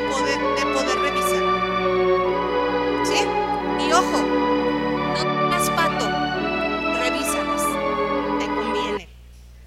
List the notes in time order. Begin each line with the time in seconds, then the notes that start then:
Already playing: B1 G#3 D4 B4 B5
0.42 C#5 C#6
0.65 E5 E6
0.88 A#1 F#3 F#4 D5 D6
1.82 C#5 C#6
2.26 B1 F#3 D4 G#4 B4 B5
3.16 G#4 G#5
3.61 D2 F#3 D4 F#4 B4 B5
4.09 G#4
4.55 F#4
5.00 F#3 D4 D5 D6
5.93 F#5 F#6
6.37 E2 G#3 D4 E4 E5 E6
7.29 D5 D6
7.72 G#4 C#5 C#6
8.18 B4 B5